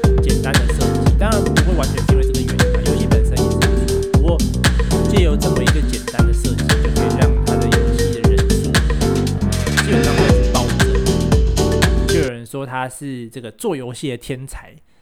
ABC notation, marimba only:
X:1
M:4/4
L:1/16
Q:"Swing 16ths" 1/4=117
K:Em
V:1 name="Marimba"
G2 A12 z2 | G4 B2 A2 A4 G2 G2- | G8- G2 z6 | =F4 A4 A4 _B2 B2 |
G2 A12 z2 | B4 G4 A3 A3 G2 |]